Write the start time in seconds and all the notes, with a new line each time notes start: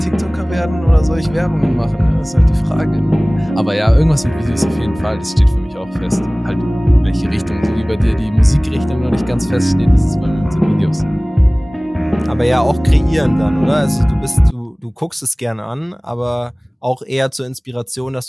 Already playing: D#2 F#3 A#3 C4 D#4 F4 C5 F5 A#5
0.13 snare, closed hi-hat, cabasa
0.49 F#3 A#3 C4 D#4 F4, closed hi-hat, cabasa
0.70 cabasa
0.85 F#3 A#3 C4 D#4 F4, kick, closed hi-hat, cabasa
1.24 G#1, closed hi-hat, cabasa
1.45 G#1, cabasa
1.62 snare, closed hi-hat, cabasa
1.99 G#1, kick, closed hi-hat, cabasa
2.20 cabasa
2.37 G#1, kick, closed hi-hat, cabasa
2.73 F#3 A#3 C4 D#4 F4, closed hi-hat, cabasa
2.96 cabasa
3.12 snare, closed hi-hat, cabasa
3.48 F#3 A#3 C#4 D#4 F4 C#5 D#5, closed hi-hat, cabasa
3.70 cabasa
3.85 F#3 A#3 C#4 D#4 F4, kick, closed hi-hat, cabasa
4.24 D#2, closed hi-hat, cabasa
4.45 D#2, cabasa
4.62 snare, closed hi-hat, cabasa
4.99 D#2, closed hi-hat, cabasa
5.20 cabasa
5.37 kick, closed hi-hat, cabasa
5.75 closed hi-hat, cabasa
5.95 A#1, cabasa
6.12 snare, closed hi-hat, cabasa
6.49 F#3 A#3 C#4 D#4 F4, closed hi-hat, cabasa
6.70 cabasa
6.85 F#3 A#3 C#4 D#4 F4, kick, closed hi-hat, cabasa
7.24 D#2, closed hi-hat, cabasa
7.45 D#2, cabasa
7.63 snare, closed hi-hat, cabasa
8.00 D#2, kick, closed hi-hat, cabasa
8.20 closed hi-hat, cabasa
8.37 D#2, kick, closed hi-hat, cabasa
8.74 F#3 A#3 C#4 D#4 F4, closed hi-hat, cabasa
8.96 cabasa
9.12 A#1, snare, closed hi-hat, cabasa
9.49 F#2 F#3 A#3 C#4 D#4 F4, closed hi-hat, cabasa
9.70 G#1, cabasa
9.85 F#3 A#3 C4 D#4 F4 C5 F5, kick, closed hi-hat, cabasa
10.24 G#1, closed hi-hat, cabasa
10.45 G#1, cabasa
10.62 snare, closed hi-hat, cabasa
10.99 G#1, closed hi-hat, cabasa
11.20 cabasa
11.37 kick, closed hi-hat, cabasa
11.74 D#4, closed hi-hat, cabasa
11.95 D#2 D#4, cabasa
12.12 D#4, snare, closed hi-hat, cabasa
12.49 F#3 A#3 C4 D#4 F4, closed hi-hat, cabasa
12.71 cabasa
12.85 F#3 A#3 C4 D#4 F4 G#5, kick, closed hi-hat, cabasa
13.24 G#1 C4, closed hi-hat, cabasa
13.45 G#1, cabasa
13.61 snare, closed hi-hat, cabasa
14.00 G#1, kick, closed hi-hat, cabasa
14.20 cabasa
14.37 G#1, kick, closed hi-hat, cabasa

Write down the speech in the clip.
TikToker werden oder soll ich Werbungen machen, ne? Das ist halt die Frage, ne? Aber ja, irgendwas mit Videos auf jeden Fall, das steht für mich auch fest. Halt, welche Richtung, so wie bei dir die Musikrichtung noch nicht ganz feststeht, das ist bei mir mit den Videos. Aber ja, auch kreieren dann, oder? Also du bist, du, du guckst es gerne an, aber auch eher zur Inspiration, dass